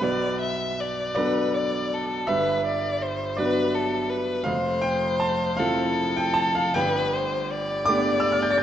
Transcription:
0.00 B1 B2 B4 D5
0.41 E5
0.80 D5
1.15 F#3 B3 D4 A4 B4 D5
1.54 D5
1.93 A4
2.27 G1 G2 B4 E5
2.65 D5
3.02 C5
3.37 F#3 B3 D4 B4 D5
3.75 A4
4.10 B4
4.44 F1 F2 C5 F5
4.81 G5
5.20 A5
5.57 F3 C4 E4 A4 F5
6.17 G5
6.34 A5
6.55 F5
6.74 G1 G2 B4 G5
7.13 C5
7.51 D5
7.85 A3 B3 D4 G4 D6
8.20 E6
8.32 F6
8.43 G6
8.51 A6
8.58 G6

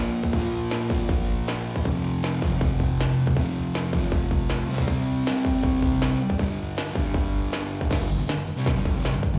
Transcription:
Already playing: A#2 F3 A#3
0.23 kick
0.32 A#2, kick, crash
0.36 F3 A#3
0.70 snare, crash
0.90 F3 A#3, kick
0.95 A#2
1.08 kick, crash
1.47 snare, crash
1.76 kick
1.85 F2 C3, kick, crash
1.90 F3
2.23 snare, crash
2.41 C3 F3, kick
2.47 F2
2.61 kick, crash
2.80 kick
2.99 snare, crash
3.27 kick
3.36 F2 C3, kick, crash
3.42 F3
3.74 snare, crash
3.93 C3 F3, kick
3.99 F2
4.11 kick, crash
4.31 kick
4.49 snare, crash
4.67 C3 G3
4.73 C4
4.78 kick
4.87 kick, crash
5.25 C3 G3, snare, crash
5.30 C4
5.45 kick
5.63 kick, crash
5.82 kick
6.01 snare, crash
6.30 kick
6.38 G2 D3, kick, crash
6.44 G3
6.77 snare, crash
6.94 D3 G3, kick
6.99 G2
7.14 kick, crash
7.52 snare, crash
7.81 kick
7.90 G2 D3 G3, kick, snare, crash, ride
8.10 G2 D3, ride
8.18 G2 D3
8.28 G2 D3, snare, ride
8.47 muted distorted electric guitar stroke, ride
8.57 C3 G3
8.66 muted distorted electric guitar stroke, kick, snare, ride
8.75 G2 D3 G3
8.85 kick, ride
8.94 F2 C3
9.04 C3 G3, snare, ride
9.15 G2 D3
9.23 kick, ride
9.34 G2 D3

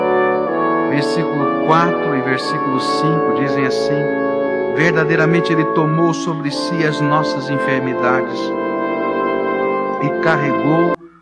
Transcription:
Already playing: D2 F#3 F#4 B4 D5
0.47 E2 E3 E4 A4 C#5
0.94 D3
1.39 C#3 E4 G#4 D5
1.89 B2
2.39 A1 D3 E4 A4 C#5
3.43 C#3 C#4 A4 C#5
4.47 F#4
5.50 E4
6.00 C#4
6.49 F1 A3 C4 D4 C5
7.37 A3 C4 C5
7.81 F4
8.25 G1 G3 A#3 E4 C5
9.55 G4
9.98 A1 F3 A3 F4 C5
10.40 E4
10.83 D4

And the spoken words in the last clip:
Versículo 4 e versículo 5 dizem assim: Verdadeiramente Ele tomou sobre si as nossas enfermidades e carregou